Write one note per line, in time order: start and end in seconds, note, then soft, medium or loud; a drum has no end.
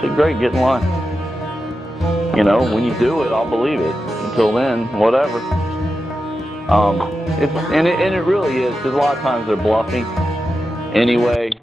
0.00 0.69 D#2 soft
0.00 1.30 A#2 soft
0.00 0.08 D#3 soft
0.00 0.53 A#3 medium
0.00 0.22 D#4 soft
0.08 1.90 D#3 medium
0.23 tabla na medium
0.23 tabla ge medium
0.52 0.83 F#3 medium
0.52 tabla ge soft
0.69 3.12 D#2 medium
0.82 1.67 D#3 medium
0.82 tabla na medium
0.82 tabla ge medium
1.11 1.39 D#4 soft
1.11 tabla ge medium
1.30 3.74 A#2 medium
1.41 1.69 D#4 soft
1.41 tabla na medium
1.71 tabla ke medium
1.85 tabla te medium
1.90 2.51 D#3 medium
2.00 2.61 E3 medium
2.00 tabla tin medium
2.00 tabla ge medium
2.30 2.57 D#4 soft
2.30 tabla na medium
2.44 tabla ke medium
2.51 4.33 D#3 medium
2.59 2.90 D#3 medium
2.59 tabla tin medium
2.59 tabla ge medium
2.88 3.44 F#3 medium
2.88 tabla na medium
3.03 tabla ke soft
3.12 7.34 D#2 medium
3.18 3.45 D#4 soft
3.18 tabla na medium
3.48 3.75 D#4 soft
3.48 tabla ke medium
3.74 5.53 A#2 medium
3.74 4.05 F#3 medium
3.74 tabla na medium
4.06 4.37 G#3 medium
4.06 4.34 D#4 soft
4.06 tabla te medium
4.33 4.94 D#3 medium
4.33 5.26 A#3 medium
4.33 tabla tin medium
4.65 tabla na medium
4.94 6.13 D#3 soft
4.94 tabla na medium
5.23 5.53 F#3 medium
5.23 5.50 D#4 soft
5.23 tabla te medium
5.51 7.93 A#2 medium
5.51 6.36 D#3 medium
5.51 tabla na loud
5.51 tabla ge medium
5.80 6.08 D#4 soft
5.80 tabla ge medium
6.10 6.73 D#3 medium
6.10 tabla na medium
6.39 6.67 D#4 soft
6.39 tabla ke medium
6.54 tabla te medium
6.68 7.26 E3 medium
6.68 tabla tin medium
6.68 tabla ge medium
6.73 8.54 D#3 medium
6.98 tabla na medium
7.12 tabla ke medium
7.26 7.57 D#3 medium
7.26 tabla tin medium
7.26 tabla ge medium
7.34 9.74 D#2 medium
7.55 8.10 F#3 loud
7.55 tabla na medium
7.70 tabla ke medium
7.85 8.12 D#4 soft
7.85 tabla na medium
7.94 10.34 A#2 medium
8.14 8.41 D#4 soft
8.14 tabla ke soft
8.42 8.71 F#3 medium
8.42 tabla na medium
8.54 9.14 D#3 medium
8.71 9.01 G#3 medium
8.71 tabla te medium
9.01 9.87 A#3 loud
9.01 tabla tin medium
9.14 10.93 D#3 medium
9.31 tabla na medium
9.59 9.87 D#4 soft
9.59 tabla na medium
9.59 tabla ge medium
9.74 11.36 D#2 medium
9.88 10.18 F#3 medium
9.88 tabla ge medium
10.16 10.99 D#3 loud
10.16 tabla na medium
10.16 tabla ge medium
10.35 11.36 A#2 medium
10.46 10.73 D#4 soft
10.46 tabla ge medium
10.75 11.02 D#4 soft
10.75 tabla na medium
10.93 11.36 D#3 medium
11.04 11.31 D#4 soft
11.04 tabla ke medium
11.18 11.32 F#3 medium
11.18 tabla te medium
11.32 11.36 A#3 medium
11.32 tabla tin medium
11.32 tabla ge medium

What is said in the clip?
said, great, get in line. You know, when you do it, I'll believe it. Until then, whatever. Um, it's and it and it really is because a lot of times they're bluffing anyway,